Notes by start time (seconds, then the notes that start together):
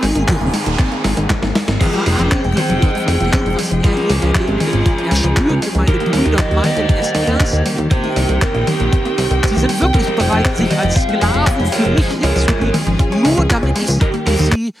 Already playing: D#3 A#3 C4 G#4, noise sweep
0.03 G#1 G#3, open hi-hat
0.15 G#1 D#3, closed hi-hat
0.28 C4, kick, clap, closed hi-hat
0.41 D#1 A#3, closed hi-hat
0.53 G#3, open hi-hat
0.66 D#1 D#3, closed hi-hat
0.79 C4, kick, clap, closed hi-hat
0.92 A#3, closed hi-hat
1.04 G#1 G#3, snare, open hi-hat
1.17 G#1 D#3, closed hi-hat
1.30 C4, kick, snare, clap, closed hi-hat
1.42 G#1 A#3, snare, closed hi-hat
1.55 G#3, snare, open hi-hat
1.68 G#1 D#3, snare, closed hi-hat
1.81 F3 G#3 C4 F4 G#4 G5, kick, closed hi-hat, crash
1.93 G#3, closed hi-hat
2.06 F1 G3 F4 G#4, open hi-hat
2.19 F1 F3, closed hi-hat
2.31 C4 G#4 C5, kick, clap, closed hi-hat
2.44 F1 G#3, closed hi-hat
2.57 G3 G#4 C5, open hi-hat, high tom
2.69 F1 F3, closed hi-hat
2.82 C4, kick, closed hi-hat
2.95 G#3, closed hi-hat
3.08 F1 G3, open hi-hat
3.20 F1 F3, closed hi-hat
3.33 C4, kick, clap, closed hi-hat
3.46 F1 G#3, closed hi-hat
3.59 G3, open hi-hat
3.71 F1 F3, closed hi-hat
3.84 C#4 F4 G#4, kick, closed hi-hat
3.97 C#4, closed hi-hat
4.09 C#2 G#3, open hi-hat
4.22 C#2 F3, closed hi-hat
4.35 C#4 F4 G4, kick, clap, closed hi-hat
4.48 G#1 C#4, closed hi-hat
4.60 G#3 C#4 F4, open hi-hat, high tom
4.73 G#1 F3, closed hi-hat
4.86 F4, kick, closed hi-hat
4.98 C#4, closed hi-hat
5.11 C#2 G#3, open hi-hat
5.24 C#2 F3, closed hi-hat
5.37 F4, kick, clap, closed hi-hat
5.49 C#2 C#4, closed hi-hat
5.62 G#3, open hi-hat
5.75 C#2 F3, closed hi-hat
5.87 D#3 G3 A#3 D#4 G4 A#4, kick, closed hi-hat
6.00 A#3, closed hi-hat
6.13 D#2 G3 G4 A#4, open hi-hat
6.26 D#2 D#3, closed hi-hat
6.38 D#4 A#4 D#5, kick, clap, closed hi-hat
6.51 D#2 A#3, closed hi-hat
6.64 G3 C5 D#5, open hi-hat, high tom
6.76 D#2 D#3, closed hi-hat
6.89 D#4, kick, closed hi-hat
7.02 A#3, closed hi-hat
7.14 D#2 G3, open hi-hat
7.27 D#2 D#3, closed hi-hat
7.40 D#4, kick, clap, closed hi-hat
7.53 D#2 A#3, closed hi-hat
7.65 G3, open hi-hat
7.78 D#2 D#3, closed hi-hat
7.91 C4 G4 C5 G5, kick, closed hi-hat
8.04 A#3, closed hi-hat
8.16 C2 G3, open hi-hat
8.29 C2 D#3, closed hi-hat
8.42 C4 G4 A#4, kick, clap, closed hi-hat
8.54 A#1 A#3, closed hi-hat
8.67 G3 D#4 G4, open hi-hat, high tom
8.80 A#1 D#3, closed hi-hat
8.93 C4, kick, closed hi-hat
9.05 A#3, closed hi-hat
9.18 C2 G3, open hi-hat
9.31 C2 D#3, closed hi-hat
9.43 C4, kick, clap, closed hi-hat
9.56 C2 A#3, closed hi-hat, high tom
9.69 G3, open hi-hat
9.81 C2 D#3, closed hi-hat
9.94 C3 F3 G#3 C4 G4 A#4, kick, closed hi-hat
10.07 G#3, closed hi-hat
10.20 F1 G3 G#4 C5, open hi-hat
10.32 F1 F3, closed hi-hat
10.45 C4, kick, clap, closed hi-hat
10.58 F1 G#3, closed hi-hat
10.71 G3 C5 D#5, open hi-hat, high tom
10.83 F1 F3, closed hi-hat
10.96 C4 C5 F5, kick, closed hi-hat
11.09 G#3, closed hi-hat
11.21 F1 G3 C#5 F5, open hi-hat
11.34 F1 F3, closed hi-hat
11.47 C4, kick, clap, closed hi-hat
11.59 F1 G#3, closed hi-hat
11.72 G3 A#4 C#5, open hi-hat
11.85 F1 F3, closed hi-hat
11.98 C#4 F4 G#4 C5, kick, closed hi-hat
12.10 C#4, closed hi-hat
12.23 C#2 G#3 A#4 C#5, open hi-hat
12.36 C#2 F3, closed hi-hat
12.48 F4, kick, clap, closed hi-hat
12.61 G#1 C#4, closed hi-hat
12.74 G#3, open hi-hat, high tom
12.87 G#1 F3, closed hi-hat
12.99 F4, kick, closed hi-hat
13.12 C#4, closed hi-hat
13.25 C#2 G#3, open hi-hat
13.37 C#2 F3, closed hi-hat
13.50 F4, kick, clap, closed hi-hat
13.63 C#2 C#4, closed hi-hat
13.76 G#3, open hi-hat
13.88 C#2 F3, closed hi-hat
14.01 D#3 G3 A#3 D#4 G4 A#4, kick, closed hi-hat
14.14 A#3, closed hi-hat
14.26 D#2 G3 G4 A#4, open hi-hat
14.39 D#2 D#3, closed hi-hat
14.52 D#4, kick, clap, closed hi-hat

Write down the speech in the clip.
angerührt. Er war angerührt von dem, was er hier erlebte. Er spürte, meine Brüder meinen es ernst mit mir. Sie sind wirklich bereit, sich als Sklaven für mich hinzugeben, nur damit ich sie,